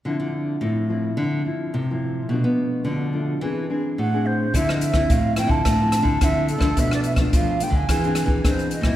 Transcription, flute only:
X:1
M:4/4
L:1/16
Q:1/4=107
K:Dm
V:1 name="Flute"
z16 | z12 ^f2 c2 | e _e =e2 f2 g a4- a e2 A2 | e d e2 f2 g ^g3 z2 c2 _e2 |]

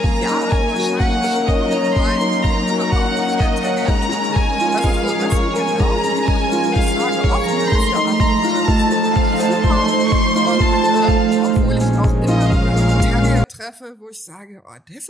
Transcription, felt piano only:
X:1
M:4/4
L:1/8
Q:1/4=125
K:Bbm
V:1 name="Felt piano"
B, E B, G B, B d d | B, E B, G B, B B, d | A, D A, F A, A B B | A, D A, F A, A A, B |
=A, E A, F A, =A z c | =A, E A, F A, =A A, c | A, D A, F A, A A, D |]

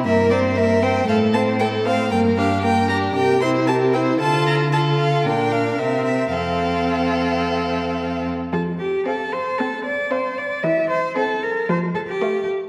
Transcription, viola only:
X:1
M:4/4
L:1/8
Q:1/4=114
K:F
V:1 name="Viola"
B, C B, C A, C A, C | B, D B, D G E G E | F2 F2 D2 C2 | C6- C z |
F,2 z2 C2 z2 | E,2 z2 F,2 z2 |]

